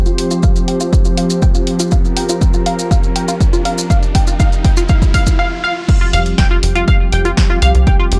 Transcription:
0.00 5.35 F3 medium
0.00 5.35 C4 medium
0.00 5.35 G4 medium
0.00 1.88 C5 medium
0.00 riser medium
0.06 0.12 F4 loud
0.06 maracas soft
0.18 open hi-hat loud
0.31 0.40 F4 loud
0.31 closed hi-hat soft
0.31 maracas medium
0.43 0.52 F5 loud
0.43 kick loud
0.43 closed hi-hat soft
0.43 maracas medium
0.56 closed hi-hat soft
0.56 maracas soft
0.68 0.77 G5 medium
0.68 open hi-hat loud
0.80 0.86 F4 loud
0.80 closed hi-hat soft
0.80 maracas medium
0.93 kick loud
0.93 closed hi-hat soft
0.93 maracas medium
1.05 1.14 F4 loud
1.05 closed hi-hat soft
1.05 maracas soft
1.17 1.27 F5 loud
1.17 open hi-hat loud
1.30 closed hi-hat soft
1.30 maracas medium
1.42 1.51 G5 medium
1.42 kick loud
1.42 closed hi-hat soft
1.42 maracas medium
1.54 1.61 F4 loud
1.54 closed hi-hat soft
1.54 maracas soft
1.67 open hi-hat loud
1.79 1.88 F4 loud
1.79 closed hi-hat soft
1.79 maracas medium
1.91 5.35 A#4 medium
1.91 2.01 F5 medium
1.91 kick loud
1.91 closed hi-hat soft
1.91 maracas medium
2.05 maracas soft
2.17 2.26 G5 medium
2.17 open hi-hat loud
2.29 2.35 F4 medium
2.29 closed hi-hat soft
2.29 maracas medium
2.41 kick loud
2.41 closed hi-hat soft
2.41 maracas medium
2.54 2.63 F4 medium
2.54 closed hi-hat soft
2.54 maracas soft
2.66 2.75 F5 loud
2.66 open hi-hat loud
2.79 closed hi-hat soft
2.79 maracas medium
2.91 3.00 F5 medium
2.91 kick loud
2.91 closed hi-hat soft
2.91 maracas medium
3.03 closed hi-hat soft
3.03 maracas soft
3.16 3.25 G5 medium
3.16 open hi-hat loud
3.28 3.34 F4 loud
3.28 closed hi-hat soft
3.28 maracas medium
3.41 kick loud
3.41 closed hi-hat soft
3.41 maracas medium
3.53 3.62 F4 medium
3.53 closed hi-hat soft
3.53 maracas soft
3.65 3.74 F5 medium
3.65 open hi-hat loud
3.78 closed hi-hat soft
3.78 maracas medium
3.90 3.99 F5 loud
3.90 kick loud
3.90 closed hi-hat soft
3.90 maracas medium
4.03 closed hi-hat soft
4.03 maracas soft
4.15 4.24 G5 medium
4.15 kick loud
4.15 open hi-hat loud
4.27 4.33 F4 loud
4.27 closed hi-hat soft
4.27 maracas medium
4.40 4.49 F5 loud
4.40 kick loud
4.40 closed hi-hat soft
4.40 maracas medium
4.52 closed hi-hat soft
4.52 maracas soft
4.64 4.74 G5 medium
4.64 kick loud
4.64 open hi-hat loud
4.77 4.83 F4 loud
4.77 closed hi-hat soft
4.77 maracas medium
4.89 4.98 F5 loud
4.89 kick loud
4.89 closed hi-hat soft
4.89 maracas medium
5.02 kick medium
5.02 closed hi-hat soft
5.02 maracas soft
5.14 5.23 F5 loud
5.14 kick loud
5.14 open hi-hat loud
5.26 kick loud
5.26 closed hi-hat soft
5.26 maracas medium
5.39 5.48 F5 loud
5.64 5.73 F5 loud
5.88 8.19 F3 medium
5.88 8.19 G3 medium
5.88 8.19 C4 medium
5.88 8.19 G4 medium
5.88 kick loud
5.88 closed hi-hat medium
5.88 crash loud
6.01 6.10 F4 loud
6.13 6.34 F1 loud
6.13 6.22 F5 loud
6.13 open hi-hat loud
6.26 closed hi-hat medium
6.38 6.59 F1 medium
6.38 6.47 G5 medium
6.38 kick loud
6.38 snare loud
6.38 closed hi-hat medium
6.51 6.57 F4 loud
6.63 6.84 F1 medium
6.63 open hi-hat loud
6.75 6.84 F4 loud
6.75 closed hi-hat medium
6.88 6.97 F5 loud
6.88 kick loud
6.88 closed hi-hat medium
7.12 7.33 F1 loud
7.12 7.22 G5 medium
7.12 open hi-hat loud
7.25 7.31 F4 loud
7.25 closed hi-hat medium
7.37 kick loud
7.37 snare loud
7.37 closed hi-hat medium
7.50 7.59 F4 loud
7.62 7.73 C2 loud
7.62 7.71 F5 loud
7.62 open hi-hat loud
7.75 7.95 C2 medium
7.75 closed hi-hat medium
7.87 7.96 G5 medium
7.87 kick loud
7.87 closed hi-hat medium
7.99 8.05 F4 loud
8.12 8.19 F1 loud
8.12 open hi-hat loud

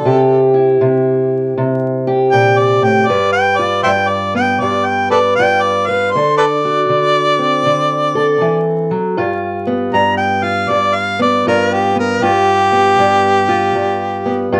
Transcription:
0.00 0.50 A4 loud
0.05 0.80 C3 medium
0.05 2.06 G4 medium
0.54 3.06 E4 medium
0.81 1.56 C3 medium
1.57 3.09 C3 medium
2.07 3.09 G4 medium
2.31 2.81 A#2 medium
2.31 2.60 G5 loud
2.58 2.85 D5 medium
2.82 3.09 A2 medium
2.82 3.09 G5 medium
3.07 3.85 G2 medium
3.07 5.10 B4 medium
3.07 3.32 D5 loud
3.33 3.59 G5 loud
3.57 5.38 F4 medium
3.57 3.83 D5 medium
3.83 4.61 G2 medium
3.83 3.90 C5 medium
3.83 3.91 E5 medium
3.83 4.10 G5 medium
4.08 4.34 D5 medium
4.35 6.10 B3 medium
4.35 4.62 G5 medium
4.60 5.37 G2 medium
4.60 4.87 D5 medium
4.86 5.10 G5 medium
5.11 5.19 A4 medium
5.11 5.18 B4 medium
5.11 5.87 B4 medium
5.11 5.35 D5 medium
5.35 6.14 G2 medium
5.35 5.63 G5 loud
5.40 6.11 F4 medium
5.61 5.88 D5 medium
5.86 6.11 B4 medium
5.86 6.12 F5 medium
6.11 6.36 C5 medium
6.15 6.88 D3 medium
6.15 8.14 A4 medium
6.38 6.45 A4 medium
6.38 6.45 B4 medium
6.38 8.63 D5 loud
6.65 9.16 F#4 medium
6.89 7.65 D3 medium
7.39 9.15 C4 medium
7.66 8.41 D3 medium
8.15 9.15 A4 medium
8.41 8.90 E3 medium
8.91 9.18 F#3 medium
9.17 9.94 G2 medium
9.17 10.43 F4 medium
9.67 11.19 B3 medium
9.94 10.70 G2 medium
9.94 10.17 A#5 medium
10.17 10.45 G5 medium
10.43 11.47 F4 medium
10.43 10.71 F5 medium
10.69 11.46 G2 medium
10.69 10.96 D5 medium
10.95 11.20 F5 medium
11.19 11.95 B3 medium
11.19 11.46 D5 medium
11.47 12.22 G2 medium
11.47 12.23 F4 medium
11.47 11.75 A#4 medium
11.73 11.97 G4 medium
11.95 12.26 B3 medium
11.99 12.25 A#4 medium
12.22 12.98 G2 medium
12.22 13.48 F4 medium
12.22 14.48 G4 loud
12.72 14.25 B3 medium
12.99 13.75 G2 medium
13.49 14.53 F4 medium
13.76 14.52 G2 medium
14.26 14.60 B3 medium
14.52 14.60 G2 medium
14.52 14.60 F4 medium

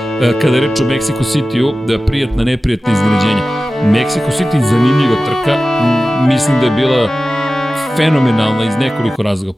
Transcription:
0.00 2.45 A2 soft
0.00 2.46 E4 medium
0.00 2.35 A4 medium
0.00 1.91 C#5 medium
2.84 3.59 D3 medium
2.84 3.71 B3 medium
2.84 3.08 D5 soft
2.84 3.07 A5 soft
3.06 3.28 F#5 soft
3.06 3.29 D6 soft
3.27 3.49 D5 soft
3.27 3.49 A5 soft
3.47 3.69 F#5 soft
3.47 3.70 D6 soft
3.69 4.50 D3 medium
3.69 4.60 A3 medium
3.69 3.93 D5 soft
3.69 3.93 A5 soft
3.91 4.17 F#5 soft
3.91 4.18 D6 soft
4.15 4.38 D5 soft
4.15 4.41 A5 soft
4.37 4.58 F#5 soft
4.37 4.59 D6 soft
4.59 5.34 D3 medium
4.59 5.46 F#4 medium
4.59 4.84 D5 medium
4.59 4.83 A5 soft
4.82 5.04 F#5 soft
4.82 5.04 D6 soft
5.02 5.23 D5 soft
5.02 5.24 A5 soft
5.22 5.42 F#5 soft
5.22 5.41 D6 soft
5.42 6.16 D3 medium
5.42 6.26 E4 medium
5.42 5.65 D5 soft
5.42 5.65 A5 soft
5.63 5.86 F#5 soft
5.63 5.85 D6 soft
5.83 6.08 D5 soft
5.83 6.06 A5 soft
6.05 6.26 F#5 soft
6.05 6.25 D6 soft
6.25 6.97 D3 medium
6.25 7.08 D4 medium
6.25 6.48 D5 soft
6.25 6.48 G5 medium
6.46 6.69 E5 soft
6.46 6.69 B5 soft
6.68 6.89 D5 soft
6.68 6.89 G5 soft
6.87 7.07 E5 soft
6.87 7.07 B5 soft
7.07 7.79 D3 soft
7.07 7.89 C#4 medium
7.07 7.29 D5 soft
7.07 7.28 G5 soft
7.27 7.50 E5 soft
7.27 7.50 B5 soft
7.48 7.70 D5 soft
7.48 7.72 G5 soft
7.69 7.88 E5 soft
7.69 7.89 B5 soft
7.88 8.57 D3 medium
7.88 9.16 B3 medium
7.88 8.09 D5 soft
7.88 8.09 G5 soft
8.07 8.28 E5 soft
8.07 8.28 B5 soft
8.26 8.47 D5 soft
8.26 8.48 G5 soft
8.46 8.65 E5 soft
8.46 8.66 B5 soft
8.65 9.16 D3 soft
8.65 8.87 D5 soft
8.65 8.88 G5 soft
8.86 9.07 E5 soft
8.86 9.10 B5 soft
9.05 9.16 D5 soft
9.05 9.16 G5 soft

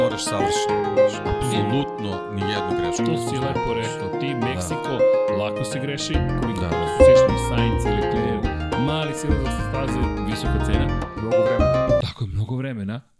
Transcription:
0.00 0.45 D#3 medium
0.00 0.26 D#4 medium
0.00 0.55 C5 medium
0.00 0.26 D#5 medium
0.00 0.11 F5 medium
0.00 0.75 G5 medium
0.10 0.18 A#4 medium
0.10 1.11 F5 medium
0.26 0.46 D#4 medium
0.26 1.34 D#5 medium
0.40 0.83 G#4 medium
0.40 1.19 D5 medium
0.55 1.69 C5 medium
0.69 1.60 G#2 medium
0.69 1.96 A#4 medium
0.83 0.99 G4 medium
0.83 2.20 G#4 medium
0.97 2.39 G4 medium
0.97 1.05 C5 medium
1.13 1.60 D#3 medium
1.13 2.12 F4 medium
1.25 2.04 D#4 medium
1.25 2.40 G#4 medium
1.41 3.09 D4 medium
1.54 2.75 F3 medium
1.70 2.88 C5 medium
1.98 3.09 D5 medium
2.12 2.55 F4 medium
2.41 3.82 G4 medium
2.41 2.68 G#4 medium
2.56 4.07 F4 medium
2.70 2.97 F4 medium
2.84 3.99 A#4 medium
2.98 3.90 A#2 medium
2.98 3.28 F4 medium
3.27 3.55 G#4 medium
3.42 3.90 F3 medium
3.55 4.15 A#4 medium
3.84 5.05 D#3 medium
3.99 5.27 A#4 medium
4.13 4.40 F4 medium
4.28 5.47 C5 soft
4.41 4.84 D#4 medium
4.41 4.50 G4 medium
4.70 6.21 F4 medium
4.70 4.99 A#4 medium
4.85 6.35 D#4 medium
4.99 5.82 C5 medium
5.13 6.50 G#4 medium
5.28 6.19 G#2 medium
5.56 6.00 D#5 medium
5.71 6.19 D#3 medium
6.00 6.35 D#5 medium
6.14 6.37 F1 loud
6.14 7.34 F3 medium
6.14 djembe slap soft
6.14 djembe bass medium
6.29 7.15 D5 medium
6.42 6.69 A#4 medium
6.42 djembe slap medium
6.57 7.44 A#4 medium
6.57 djembe tone soft
6.71 8.23 F4 medium
6.71 7.01 G#4 medium
6.86 8.28 G4 medium
6.86 djembe slap soft
7.00 7.23 C2 medium
7.00 7.27 C5 loud
7.00 djembe bass medium
7.15 8.95 C4 medium
7.15 8.15 D5 medium
7.15 djembe slap soft
7.28 7.98 A#1 loud
7.28 7.56 A#4 loud
7.28 djembe slap soft
7.44 8.71 A#4 medium
7.58 8.49 A#2 medium
7.58 7.87 A#4 medium
7.58 8.51 G5 medium
7.72 djembe tone soft
7.72 djembe bass medium
7.85 8.42 G#4 medium
7.85 8.60 F5 medium
8.01 8.49 F3 medium
8.01 djembe slap soft
8.15 8.38 D2 medium
8.15 9.08 D5 medium
8.15 djembe slap soft
8.30 djembe slap soft
8.43 8.67 D#2 loud
8.43 9.64 D#3 medium
8.43 8.51 G4 medium
8.43 djembe slap soft
8.43 djembe bass medium
8.60 8.88 F5 medium
8.72 9.83 A#4 medium
8.72 9.66 G5 medium
8.72 djembe slap medium
8.88 9.88 F5 medium
8.88 djembe tone medium
9.02 9.52 D#4 medium
9.02 9.52 D#5 medium
9.16 9.45 D5 medium
9.16 djembe slap soft
9.29 9.53 A#1 medium
9.29 9.59 C5 medium
9.29 djembe bass medium
9.45 11.39 A#3 medium
9.45 10.38 D5 medium
9.45 djembe slap soft
9.58 10.27 G#1 loud
9.58 10.78 C5 medium
9.58 djembe slap soft
9.74 10.03 A#4 medium
9.88 10.78 G#2 medium
9.88 10.16 G#4 medium
10.02 11.17 A#4 medium
10.02 djembe tone medium
10.02 djembe bass medium
10.17 11.52 G#4 medium
10.31 10.78 D#3 medium
10.31 11.45 G4 medium
10.31 djembe slap medium
10.45 10.68 C2 medium
10.45 11.31 F4 medium
10.45 djembe slap soft
10.59 10.95 D#4 medium
10.59 djembe slap soft
10.73 10.96 F1 loud
10.73 11.93 F3 medium
10.73 djembe slap soft
10.73 djembe bass medium
10.89 11.74 D5 medium
11.02 djembe slap medium
11.17 12.01 A#4 medium
11.17 djembe tone soft
11.31 12.01 F4 medium
11.31 11.60 C5 medium
11.45 12.01 G4 medium
11.45 djembe slap soft
11.59 11.82 C2 medium
11.59 11.89 D#5 loud
11.59 djembe bass medium
11.74 12.01 C4 medium
11.74 12.01 D5 medium
11.74 djembe slap soft
11.87 12.01 A#1 loud
11.87 12.01 D5 loud
11.87 djembe slap soft

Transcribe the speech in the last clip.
moraš savršen da budeš. Apsolutno ni jednu grešku. To ne si da lepo rekao. Ti, Meksiko, lako se greši, koliko Da, puta da. su se išli i Sainz i Leclerc, mali silazak sa staze, visoka cena. Mnogo vremena. Tako je, mnogo vremena.